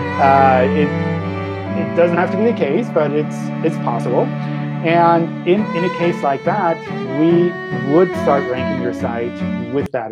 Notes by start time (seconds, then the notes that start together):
Already playing: F#2 F#3 D4 B4
0.38 A4
0.79 G2 E3 D4
1.22 F#3 G4
1.66 A2 G3 C#4 E4
2.66 D3 F#3 A3 D4
4.63 D4
5.58 D3 F#3 A3 B4
6.03 D3 F#3 A3 A4
6.44 D3 F#3 A3
6.87 D3 F#3 A3 G4
7.09 E4
7.29 D3 F#3 A3 F#4
7.71 D3 F#3 A3
8.13 F#2 F#3 A3 E4
8.37 F#4
8.56 F#2 F#3 A3 E4
8.79 C#4
8.99 F#2 F#3 A3 D4
9.39 F#2 F#3 A3
9.80 F#2 F#3 A3 D4